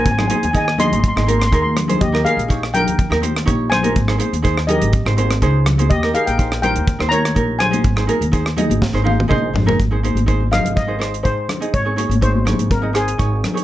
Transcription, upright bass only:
X:1
M:4/4
L:1/16
Q:1/4=123
K:Ab
V:1 name="Upright bass" clef=bass
A,,,2 z E,,4 A,,,2 A,,,3 E,,4 | E,,2 z B,,,4 E,,2 E,,3 B,,,4 | A,,,2 z E,,4 A,,,2 A,,,3 D,,4 | E,,2 z B,,,4 E,,2 E,,3 B,,,4 |
A,,,2 z E,,4 A,,,2 A,,,3 B,,,2 A,,,2 | A,,,3 A,,,4 A,,,4- A,,, A,,2 z2 | A,,,3 A,,,4 A,,,4- A,,, A,,,2 z2 |]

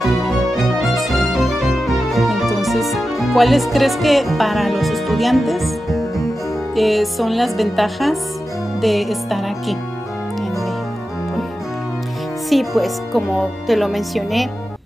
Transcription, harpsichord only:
X:1
M:4/4
L:1/8
Q:1/4=114
K:Ebm
V:1 name="Harpsichord"
[=B,^D^F]4 [=A,E=F]4 | [B,=DF]4 E2 [B,DF]2 | [B,EG]8 | [B,EG]4 [B,EG]4 |
[CEF]8 | [A,=DF]4 ^D4 | [B,=DF]8 |]
V:2 name="Harpsichord" clef=bass
=B,, B,, B,, B,, =C, C, C, C, | B,, B,, B,, B,, C, C, B,, B,, | E, E, E, E, E, E, E, E, | E,,2 F,,2 G,,2 E,,2 |
A,,2 B,,2 C,2 A,,2 | B,,2 F,,2 =B,,2 ^D,2 | B,,2 G,,2 F,,2 A,,2 |]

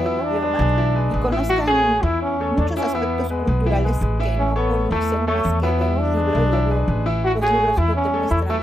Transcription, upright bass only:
X:1
M:4/4
L:1/8
Q:1/4=167
K:A
V:1 name="Upright bass" clef=bass
E,,3 B,,,3 A,,,2- | A,,,3 E,,3 E,,2- | E,,3 B,,,3 A,,,2- | A,,,3 E,,3 E,,2- |
E,,3 B,,,3 A,,,2- | A,,,3 E,,3 E,,2 |]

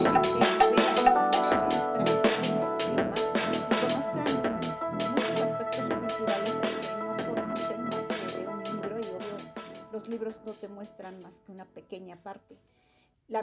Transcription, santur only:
X:1
M:4/4
L:1/8
Q:"Swing 16ths" 1/4=164
K:Em
V:1 name="Santur"
E z2 A2 B, D E | E z2 A3 E z | z A3 E z2 A- | A2 E z2 A3 |
E z2 A3 E z | E z2 A3 E z | z A3 E z2 A- | A2 E z2 A3 |
E z2 A2 B, D E |]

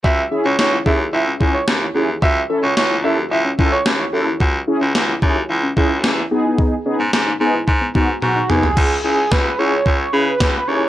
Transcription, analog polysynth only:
X:1
M:4/4
L:1/8
Q:1/4=110
K:C#m
V:1 name="Analog polysynth"
z [CEG] z [CEG] z [CEG] z [CEG] | z [CEA] z [CEA] z [CEA] z [CEA] | z [CEG] z [CEG] z [CEG] z [B,DG]- | [B,DG] [B,DG] z [B,DG] z [B,DF] z [B,DG] |
z [CEG] z [CEG] z [CEG] z [CEG] |]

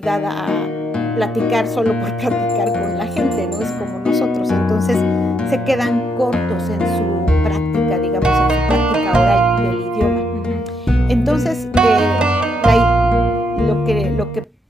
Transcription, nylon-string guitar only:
X:1
M:2/4
L:1/8
Q:1/4=66
K:Ebm
V:1 name="Nylon-string guitar"
E, [B,EG] B,, [B,EG] | B,, [B,=DF] F,, [B,DF] | =B,, [=B,^D^F] ^F,, [B,DF] | B,, [B,=DF] F,, [B,DF] |
E, B, E, B, | B, B, B, B, | =B, B, B, B, | B, B, B, B, |]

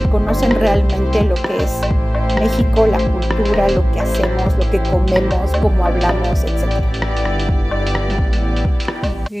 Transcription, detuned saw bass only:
X:1
M:4/4
L:1/8
Q:"Swing 16ths" 1/4=129
K:Am
V:1 name="Detuned saw bass" clef=bass
G,,,3 C,,2 z2 A,,,- | A,,, A,,,6 E,,, | A,,,6- A,,, D,, | A,,,6- A,,, G,,,- |
G,,,3 A,,,2 z2 A,,, |]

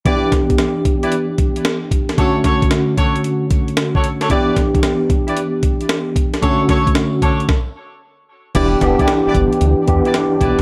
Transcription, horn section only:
X:1
M:4/4
L:1/16
Q:"Swing 16ths" 1/4=113
K:Edor
V:1 name="Horn section"
[EGBd]2 z4 z [EGBd] z8 | [DFAc] z [DFAc] z3 [DFAc] z6 [DFAc] z [DFAc] | [EGBd]2 z4 z [EGBd] z8 | [DFAc] z [DFAc] z3 [DFAc] z8 z |
[EGBd] z2 [EGBd] z [EGBd] z4 z [EGBd] z2 [EGBd] z |]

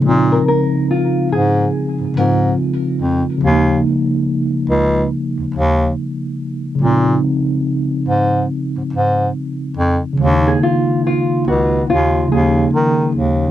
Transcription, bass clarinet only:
X:1
M:4/4
L:1/16
Q:"Swing 16ths" 1/4=71
K:Bbm
V:1 name="Bass clarinet" clef=bass
B,,2 z4 A,,2 z A,, A,,2 z2 F,, z | E,,2 z4 D,,2 z E,, E,,2 z4 | B,,2 z4 A,,2 z A,, A,,2 z2 F,, z | E,,2 z4 D,,2 E,,2 E,,2 E,2 E,,2 |]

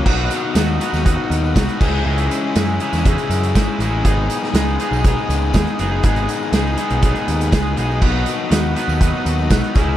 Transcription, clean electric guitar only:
X:1
M:4/4
L:1/8
Q:1/4=121
K:B
V:1 name="Clean electric guitar" clef=bass
[B,,F,B,DF]2 [B,,F,B,DF] [B,,F,B,DF] [B,,F,B,DF]2 [B,,F,B,DF] [C,E,G,DE] | [C,E,G,DE]2 [C,E,G,DE] [C,E,G,DE] [C,E,G,DE]2 [C,E,G,DE] [C,E,G,DE] | [G,,D,G,B,DG]2 [G,,D,G,B,DG] [G,,D,G,B,DG] [G,,D,G,B,DG]2 [G,,D,G,B,DG] [G,,D,G,B,DG] | [G,,D,G,B,DG]2 [G,,D,G,B,DG] [G,,D,G,B,DG] [G,,D,G,B,DG]2 [G,,D,G,B,DG] [G,,D,G,B,DG] |
[B,,D,F,B,DB]2 [B,,D,F,B,DB] [B,,D,F,B,DB] [B,,D,F,B,DB]2 [B,,D,F,B,DB] [C,G,CDE] |]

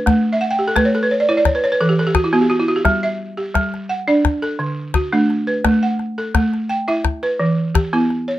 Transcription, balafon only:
X:1
M:4/4
L:1/16
Q:1/4=86
K:Amix
V:1 name="Balafon"
B z/2 e/2 f/2 g/2 G/2 A/2 B/2 c/2 A/2 B/2 c/2 d/2 c/2 d/2 c/2 B/2 c/2 B/2 A/2 G/2 A/2 G/2 F/2 E/2 F/2 G/2 F/2 E/2 F/2 G/2- | G/2 z/2 e2 G3 f d2 A3 F D2 B- | B f2 A3 g e2 B3 G E2 c |]
V:2 name="Balafon"
A,2 z2 A,2 z E z2 E,2 z B,2 z | G,2 z2 G,2 z D z2 D,2 z A,2 z | A,2 z2 A,2 z E z2 E,2 z B,2 z |]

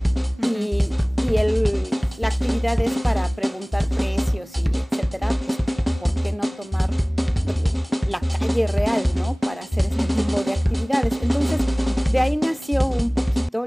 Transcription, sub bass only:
X:1
M:4/4
L:1/16
Q:"Swing 16ths" 1/4=160
K:Cm
V:1 name="Sub bass" clef=bass
C,,3 z4 C,,6- C,, E,,2 | C,,3 z4 C,,6- C,, z2 | C,,3 z4 C,,6- C,, z2 | C,,3 z4 C,, B,,, z4 z E,, z |
E,,3 z4 E,,6- E,, _G,,2 | E,,3 z4 E,,6- E,, z2 | E,,3 z4 E,,6- E,, z2 | E,,3 z4 E,,3 F,, B,,,4- B,,, |
C,,3 z4 C,,6- C,, E,,2 |]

